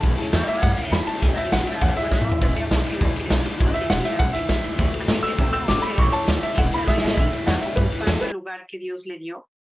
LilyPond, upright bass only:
\new Staff \with { instrumentName = "Upright bass" } { \clef bass \time 4/4 \key e \dorian \tempo 4 = 202 a,,8 r8 e,8 r8 g,8 r8 e,8 r8 | cis,8 r8 a,,8 r8 e,8 r8 fis,8 dis,8 | e,,8 r8 b,,8 r8 d,8 r8 b,,8 r8 | gis,,8 r8 e,,8 r8 b,,8 r8 cis,8 d,8 |
d,8 r8 a,8 r8 c8 r8 gis,,8 r8 | a,,8 r8 d,8 r8 e,,8 r8 cis,8 gis,,8 | a,,8 r8 e,8 r8 g,8 r8 e,8 r8 | }